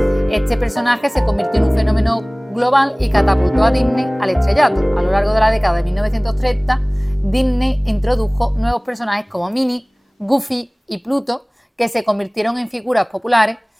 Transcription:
Already playing: sub bass G1, felt piano G3 D4 F4 A4 A#4 C5
0.36 sub bass G1
0.76 felt piano D5 A#5
1.15 sub bass A1, felt piano C5 A5
1.39 felt piano A4 F5
1.53 sub bass C2, felt piano C3 G#3 D#4 E4 A#4
2.99 sub bass G#1
3.14 sub bass C2, felt piano C3 C4 D#4 G4 A4
3.53 sub bass A#1, felt piano C3 C4 D#4 G4 B4
3.63 felt piano C5
3.95 felt piano G5
4.35 sub bass C2, felt piano A4 F5
4.59 felt piano G4 D#5
4.68 felt piano G3 D4
4.74 sub bass G1, felt piano F4 A4
4.79 felt piano A#4 C5

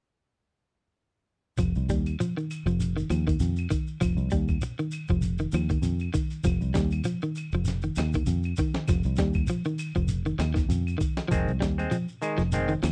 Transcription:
1.57 fingered electric bass F1, clean electric guitar F3, kick, closed hi-hat, claves, shekere
1.75 fingered electric bass C2, shekere
1.89 fingered electric bass D#2, clean electric guitar G3, kick, closed hi-hat, shekere
2.06 closed hi-hat, claves, shekere
2.20 clean electric guitar F3, closed hi-hat, shekere
2.37 clean electric guitar D#3, shekere
2.51 closed hi-hat, claves, shekere
2.66 fingered electric bass F1, clean electric guitar F3, shekere
2.80 closed hi-hat, shekere
2.97 clean electric guitar D#3, shekere
3.10 fingered electric bass D#2, clean electric guitar F3, closed hi-hat, claves, shekere
3.27 clean electric guitar D#3, kick, closed hi-hat, shekere
3.40 fingered electric bass F2, closed hi-hat, shekere
3.56 claves, shekere
3.70 clean electric guitar D#3, kick, closed hi-hat, shekere
3.87 shekere
4.01 fingered electric bass F1, clean electric guitar F3, kick, closed hi-hat, claves, shekere
4.17 fingered electric bass C2, shekere
4.31 fingered electric bass D#2, clean electric guitar G3, kick, closed hi-hat, shekere
4.48 kick, claves, shekere
4.61 muted clean electric guitar stroke, closed hi-hat, shekere
4.79 clean electric guitar D#3, shekere
4.91 closed hi-hat, claves, shekere
5.08 fingered electric bass F1, clean electric guitar F3, kick, shekere
5.22 closed hi-hat, shekere
5.38 clean electric guitar D#3, shekere
5.52 fingered electric bass D#2, clean electric guitar F3, closed hi-hat, claves, shekere
5.69 clean electric guitar D#3, kick, closed hi-hat, shekere
5.82 fingered electric bass F2, closed hi-hat, shekere
5.99 claves, shekere
6.14 clean electric guitar D#3, kick, closed hi-hat, shekere
6.30 closed hi-hat, shekere
6.44 fingered electric bass F1, clean electric guitar F3, kick, closed hi-hat, claves, shekere
6.61 fingered electric bass C2, shekere
6.74 fingered electric bass D#2, clean electric guitar G3, kick, snare, closed hi-hat, shekere
6.91 closed hi-hat, claves, shekere
7.04 clean electric guitar F3, closed hi-hat, shekere
7.22 clean electric guitar D#3, shekere
7.35 closed hi-hat, claves, shekere
7.52 fingered electric bass F1, clean electric guitar F3, shekere
7.65 snare, closed hi-hat, shekere
7.82 clean electric guitar D#3, shekere
7.96 fingered electric bass D#2, muted clean electric guitar stroke, snare, closed hi-hat, claves, shekere
8.13 clean electric guitar D#3, kick, closed hi-hat, shekere
8.26 fingered electric bass F2, closed hi-hat, shekere
8.43 claves, shekere
8.56 clean electric guitar D#3, kick, closed hi-hat, shekere
8.74 snare, shekere
8.88 fingered electric bass F1, clean electric guitar F3, kick, snare, closed hi-hat, claves, shekere
9.03 fingered electric bass C2, shekere
9.16 fingered electric bass D#2, clean electric guitar G3, kick, snare, closed hi-hat, shekere
9.33 kick, claves, shekere
9.47 clean electric guitar F3, closed hi-hat, shekere
9.65 clean electric guitar D#3, shekere
9.78 closed hi-hat, claves, shekere
9.95 fingered electric bass F1, clean electric guitar F3, kick, shekere
10.08 closed hi-hat, shekere
10.25 clean electric guitar D#3, shekere
10.39 fingered electric bass D#2, muted clean electric guitar stroke, snare, closed hi-hat, claves, shekere
10.54 clean electric guitar D#3, kick, snare, closed hi-hat, shekere
10.69 fingered electric bass F2, closed hi-hat, shekere
10.87 claves, shekere
10.98 clean electric guitar D#3, kick, closed hi-hat, shekere
11.17 snare, closed hi-hat, shekere
11.28 fingered electric bass F1, clean electric guitar D#3 F3 G#3 C4, kick, closed hi-hat, claves, shekere
11.48 fingered electric bass C2, shekere
11.61 fingered electric bass D#2, clean electric guitar G3, kick, snare, closed hi-hat, shekere
11.78 clean electric guitar G#3 C4, closed hi-hat, claves, shekere
11.91 clean electric guitar F3, closed hi-hat, shekere
12.08 shekere
12.22 clean electric guitar D#3 G#3, muted clean electric guitar stroke, closed hi-hat, claves, shekere
12.38 fingered electric bass F1, clean electric guitar F3, snare, shekere
12.52 clean electric guitar D#3 G#3 C4, closed hi-hat, shekere
12.68 clean electric guitar D#3, shekere
12.83 fingered electric bass D#2, clean electric guitar F3, snare, closed hi-hat, claves, shekere

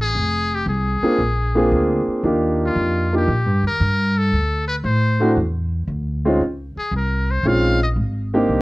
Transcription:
Already playing: upright bass A1
0.01 muted trumpet G#4
0.15 upright bass F1
0.55 muted trumpet G4
0.66 upright bass C2, muted trumpet G#4
1.02 grand piano A#3 C4 D4 F4 G#4, muted upright bass stroke
1.19 upright bass A#1
1.55 grand piano A#3 C4 D4 F4 G#4
1.72 upright bass D2
2.07 muted upright bass stroke
2.23 upright bass D#2, grand piano A#3 D4 D#4 F4 G4
2.65 muted trumpet F4
2.75 upright bass F2
3.12 grand piano A#3 D4 D#4 F4 G4, muted trumpet G4
3.27 upright bass A#2
3.45 upright bass G2
3.62 upright bass D#2
3.67 muted trumpet A#4
3.80 upright bass G2
4.18 muted trumpet A4
4.32 upright bass D2
4.68 muted trumpet B4
4.84 upright bass A2, muted trumpet C5
5.20 grand piano A3 C4 D4 E4 F#4
5.37 upright bass E2
5.88 upright bass D2
6.25 grand piano G#3 C4 C#4 D#4 F4
6.40 upright bass C#2
6.76 muted trumpet G#4, muted upright bass stroke
6.91 upright bass C2
6.97 muted trumpet A#4
7.31 muted trumpet C5
7.44 upright bass A#1, grand piano G#3 C4 C#4 D#4 F4
7.48 muted trumpet F5
7.83 muted trumpet D#5
7.96 upright bass G#1
8.34 grand piano A#3 C4 D4 D#4 G4
8.49 upright bass C2

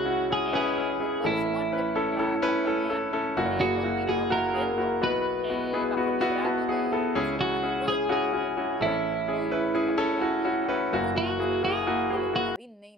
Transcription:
Already playing: grand piano C#2 C#3 C#4 E4 G#4, clean electric guitar F#4
0.05 grand piano C#4 E4 F#4
0.30 grand piano C#4 E4 F#4, clean electric guitar G#4
0.53 grand piano C#4 E4 B4, clean electric guitar G#4
0.77 grand piano C#4 E4 G#4
1.00 grand piano C#4 E4 G#4
1.24 grand piano A1 A2 C#4 E4 A4, clean electric guitar E4
1.72 grand piano C#4 E4 B4
1.95 grand piano C#4 E4 A4
2.19 grand piano C#4 E4 A4
2.42 grand piano C#4 E4 B4
2.66 grand piano C#4 E4 A4
2.89 grand piano C#4 E4 A4
3.13 grand piano C#4 E4 A4
3.37 grand piano F#1 F#2 A#3 E4 F#4
3.60 grand piano A#3 E4 G#4, clean electric guitar F#4
3.83 grand piano A#3 E4 F#4
4.08 grand piano A#3 E4 F#4, clean electric guitar G#4
4.30 grand piano A#3 E4 F#4, clean electric guitar A#4
4.54 grand piano A#3 E4 G#4
4.78 grand piano A#3 E4 F#4
5.01 grand piano B1 B2 B3 E4 F#4, clean electric guitar B4
5.50 grand piano B3 E4 F#4
5.73 grand piano B3 E4 G#4
5.97 grand piano B3 E4 F#4
6.21 grand piano B3 E4 F#4
6.45 grand piano B3 E4 F#4 A5
6.68 grand piano B3 E4 G#4 F#5
6.92 grand piano B3 E4 A4 E5
7.15 grand piano C#2 C#3 C#4 E4 G#4
7.39 grand piano C#4 E4 G#4, clean electric guitar F#4
7.63 grand piano C#4 E4 G#4
7.85 grand piano C#4 E4 G#4, clean electric guitar G#4
8.09 grand piano C#4 E4 F#4, clean electric guitar G#4
8.33 grand piano C#4 E4 F#4
8.57 grand piano C#4 E4 F#4
8.80 grand piano A1 A2 C4 E4 A4, clean electric guitar E4
8.86 grand piano C#4
9.28 grand piano C#4 E4 G#4
9.51 grand piano C#4 E4 B4
9.74 grand piano C#4 E4 G#4
9.98 grand piano C#4 E4 A4
10.21 grand piano C#4 E4 F#4
10.44 grand piano C#4 E4 F#4
10.69 grand piano C#4 E4 B4
10.93 grand piano F#1 F#2 A#3 E4 F#4
11.15 grand piano A#3 E4 F#4, clean electric guitar F#4
11.39 grand piano A#3 E4 G#4
11.62 grand piano A#3 E4 F#4, clean electric guitar G#4
11.86 grand piano A#3 E4 F#4
12.10 grand piano A#3 E4 G#4
12.19 clean electric guitar F#4
12.33 grand piano A#3 E4 F#4, clean electric guitar F#4

